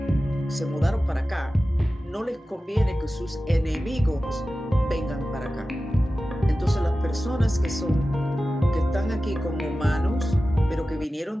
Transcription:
Already playing: ambient pad D#3 G#3 C#4 F4 C#5, synth texture F4 D#5 C6
0.08 808-style bass C#3, kick, closed hi-hat
0.33 closed hi-hat
0.57 closed hi-hat
0.66 closed hi-hat
0.74 closed hi-hat
0.82 808-style bass C#2, synth texture C#5, kick, closed hi-hat
1.06 closed hi-hat
1.31 closed hi-hat
1.55 808-style bass C#2, kick, closed hi-hat
1.79 kick, snare
2.76 808-style bass G#1, ambient pad C3 G#3 A#3 D#4 G4, synth texture G4 C5 A#5, clean electric guitar A#4, synth keys G5, kick, closed hi-hat
3.26 synth keys A#4, closed hi-hat
3.50 808-style bass G#1, synth keys G4, kick
3.74 synth keys C4, finger snap, closed hi-hat
3.98 808-style bass G#1, synth keys A#3, kick, closed hi-hat
4.11 closed hi-hat
4.23 clean electric guitar C5, synth keys G5, closed hi-hat
4.47 clean electric guitar A#4, closed hi-hat
4.72 808-style bass G#1, clean electric guitar C5, synth keys G5, kick, closed hi-hat
5.21 synth keys A#4, closed hi-hat
5.45 synth keys G4, cross-stick
5.69 synth keys C4, finger snap, closed hi-hat
5.94 808-style bass G#1, synth keys A#3, kick, closed hi-hat
6.06 closed hi-hat
6.18 clean electric guitar A#4, synth keys G5, closed hi-hat
6.31 cross-stick
6.42 808-style bass G#1, clean electric guitar G4, kick, closed hi-hat
6.67 808-style bass C#2, ambient pad C#3 C4 F4, synth texture D#4 F5, clean electric guitar G#4, synth keys F5, kick, closed hi-hat
7.16 synth keys C5, closed hi-hat
7.40 808-style bass C#2, synth keys F4, kick
7.65 synth keys D#4, finger snap, closed hi-hat
7.89 808-style bass C#3, synth keys C4, kick, closed hi-hat
8.01 closed hi-hat
8.13 clean electric guitar A#4, synth keys F5, closed hi-hat
8.38 clean electric guitar G#4, closed hi-hat
8.62 808-style bass C#2, synth texture A#4, clean electric guitar C5, synth keys F5, kick, closed hi-hat
9.11 synth keys C5, closed hi-hat
9.35 synth keys F4, cross-stick
9.59 synth keys D#4, clean electric guitar A#4, finger snap, closed hi-hat
9.84 808-style bass C#2, synth keys C4, clean electric guitar G#4, kick, closed hi-hat
10.08 synth keys F5, closed hi-hat
10.21 cross-stick
10.33 808-style bass C#2, kick, closed hi-hat
10.56 808-style bass G#1, ambient pad C3 A#3 D#4 G4, synth texture C4 G5, clean electric guitar A#4, synth keys G5, kick, closed hi-hat

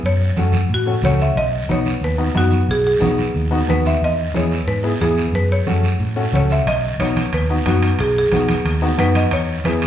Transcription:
0.03 fingered electric bass F#2, marimba C#5, long guiro
0.36 fingered electric bass F#2, upright piano A3 C#4 F#4, high conga, short guiro
0.52 high conga, short guiro
0.69 fingered electric bass A2, long guiro
0.74 marimba F#4
0.86 upright piano A3 C#4 F#4
1.02 fingered electric bass C#2, upright piano A3 C#4 F#4, marimba C#5, high conga, short guiro
1.20 marimba E5, short guiro
1.35 fingered electric bass B1, marimba D#5, long guiro
1.68 fingered electric bass B1, upright piano B3 D#4 F#4, marimba C#5, high conga, short guiro
1.85 short guiro
2.02 fingered electric bass D#2, marimba B4, long guiro
2.18 upright piano B3 D#4 F#4
2.35 fingered electric bass F#2, upright piano B3 D#4 F#4, marimba F#4, high conga, short guiro
2.51 short guiro
2.67 fingered electric bass B1, marimba G#4, long guiro
2.87 marimba G#4
3.00 fingered electric bass B1, upright piano B3 D#4 F#4, high conga, short guiro
3.18 short guiro
3.35 fingered electric bass D#2, long guiro
3.51 upright piano B3 D#4 F#4
3.68 fingered electric bass D#2, upright piano B3 D#4 F#4, marimba B4, high conga, short guiro
3.85 marimba E5, short guiro
4.02 fingered electric bass E2, marimba D#5, long guiro
4.34 fingered electric bass E2, upright piano B3 E4 G#4, marimba C#5, high conga, short guiro
4.51 short guiro
4.67 fingered electric bass G#2, marimba B4, long guiro
4.84 upright piano B3 E4 G#4
5.00 fingered electric bass E2, upright piano B3 E4 G#4, marimba G#4, high conga, short guiro
5.17 short guiro
5.32 fingered electric bass F#2, marimba B4, long guiro
5.52 marimba C#5
5.67 fingered electric bass F#2, upright piano A3 C#4 F#4, high conga, short guiro
5.83 short guiro
6.00 fingered electric bass A2, long guiro
6.16 upright piano A3 C#4 F#4
6.32 fingered electric bass C#2, upright piano A3 C#4 F#4, marimba C#5, high conga, short guiro
6.50 marimba E5, short guiro
6.66 fingered electric bass B1, marimba D#5, high timbale, long guiro
6.99 fingered electric bass B1, upright piano B3 D#4 F#4, marimba C#5, high conga, high timbale, short guiro
7.16 high conga, high timbale, short guiro
7.33 fingered electric bass D#2, marimba B4, high timbale, long guiro
7.50 upright piano B3 D#4 F#4
7.66 fingered electric bass F#2, upright piano B3 D#4 F#4, marimba F#4, high conga, high timbale, short guiro
7.82 high timbale, short guiro
7.99 fingered electric bass B1, marimba G#4, high timbale, long guiro
8.18 marimba G#4
8.32 fingered electric bass B1, upright piano B3 D#4 F#4, high conga, high timbale, short guiro
8.48 high conga, high timbale, short guiro
8.65 fingered electric bass D#2, high timbale, long guiro
8.82 upright piano B3 D#4 F#4
8.98 fingered electric bass F#2, upright piano B3 D#4 F#4, marimba B4, high conga, high timbale, short guiro
9.14 marimba D#5, high timbale, short guiro
9.30 fingered electric bass E2, marimba C#5, high timbale, long guiro
9.64 fingered electric bass E2, upright piano B3 E4 G#4, marimba B4, high conga, high timbale, short guiro
9.81 high timbale, short guiro

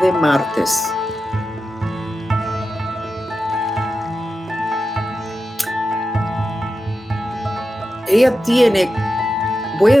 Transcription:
Already playing: tanpura A2 E3 A3, santur B4 E5 A5 B5
0.01 santur C#5
0.11 tanpura A3, santur E5, tabla ke
0.27 santur B4
0.36 santur C#5, tabla te
0.48 santur A4, tabla te
0.60 tabla ke
0.68 tanpura A3
0.72 tabla te
0.84 santur A4, tabla na
1.09 tabla ke
1.25 tanpura A2
1.33 santur B4, tabla na, tabla ge
1.58 tabla te
1.79 tanpura E3, santur C#5, tabla na, tabla ge
2.06 tabla ge
2.30 tanpura A3, santur E5, tabla na, tabla ge
2.40 santur E5
2.47 santur E5
2.54 santur E5, tabla ge
2.62 santur E5
2.70 santur E5
2.75 santur E5
2.79 santur E5, tabla na, tabla ge
2.87 santur E5
2.92 tanpura A3, santur E5
3.04 tabla te
3.16 tabla ge
3.28 santur A5, tabla te
3.47 tanpura A2
3.52 santur G#5, tabla na
3.76 santur E5, tabla na, tabla ge
4.03 tanpura E3
4.48 santur A5, tabla te
4.58 tanpura A3
4.72 santur G#5, tabla na
4.96 santur E5, tabla na, tabla ge
5.11 tanpura A3
5.66 tanpura A2, santur A5, tabla te
5.91 santur G#5, tabla na
6.15 tanpura E3, santur E5, tabla na, tabla ge
6.39 tabla ge
6.62 tabla na, tabla ge
6.69 tanpura A3
6.86 tabla ge
7.10 santur G#5, tabla na, tabla ge
7.24 tanpura A3
7.33 tabla te
7.45 santur E5, tabla ge
7.56 santur C#5, tabla na
7.77 tanpura A2, tabla ke
7.82 santur E5
8.03 tabla na
8.27 tabla ke
8.32 tanpura E3
8.50 santur G#5, tabla na
8.58 santur G#5
8.64 santur G#5
8.69 santur G#5, tabla ke
8.74 santur G#5
8.80 tanpura A3, santur G#5
8.94 santur A5, tabla na, tabla ge
9.19 santur B5, tabla te
9.37 tanpura A3, santur A5
9.43 tabla na, tabla ge
9.64 santur G#5, tabla te
9.86 santur A5, tabla na, tabla ge
9.91 tanpura A2

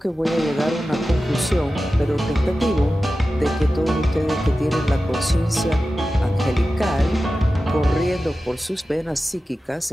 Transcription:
0.25 snare
0.38 snare
0.59 snare
0.67 snare
0.93 snare
1.01 snare
1.09 bass clarinet B2, kick, crash
1.34 clean electric guitar F#3 B3 D4, closed hi-hat
1.51 bass clarinet F#2, kick, cross-stick
1.75 clean electric guitar F#3 B3 D4, closed hi-hat
1.93 bass clarinet A2, kick
2.18 clean electric guitar E3 A3 C#4, closed hi-hat
2.36 bass clarinet D2, kick, cross-stick
2.61 clean electric guitar E3 A3 C#4, closed hi-hat
2.78 bass clarinet G2, kick
3.03 clean electric guitar B3 D4 G4, closed hi-hat
3.20 bass clarinet D2, kick, cross-stick
3.45 clean electric guitar B3 D4 G4, closed hi-hat
3.62 bass clarinet D2, kick
3.86 clean electric guitar A3 D4 F#4, closed hi-hat
4.04 bass clarinet F#2, kick, cross-stick
4.29 clean electric guitar A3 D4 F#4, closed hi-hat
4.37 cross-stick
4.46 bass clarinet B2, kick
4.71 clean electric guitar B3 D4 F#4, closed hi-hat
4.88 bass clarinet F#2, kick, cross-stick
5.14 clean electric guitar B3 D4 F#4, closed hi-hat
5.30 bass clarinet A2, kick
5.55 clean electric guitar E3 A3 C#4, closed hi-hat
5.72 bass clarinet D2, kick, cross-stick
5.98 clean electric guitar E3 A3 C#4, open hi-hat
6.15 bass clarinet G2, kick, hi-hat pedal
6.39 clean electric guitar B3 D4 G4, closed hi-hat
6.57 bass clarinet D2, kick, cross-stick
6.82 clean electric guitar B3 D4 G4, closed hi-hat
6.99 bass clarinet D2, kick, snare
7.13 snare
7.24 bass clarinet F#2, clean electric guitar A3 D4 F#4
7.41 bass clarinet F#2, kick, mid tom
7.55 floor tom
7.66 clean electric guitar A3 D4 F#4, floor tom
7.83 bass clarinet B2, clean electric guitar B3 D4 F#4, kick, open hi-hat

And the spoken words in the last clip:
que voy a llegar a una conclusión, pero tentativo, de que todos ustedes que tienen la conciencia angelical corriendo por sus venas psíquicas,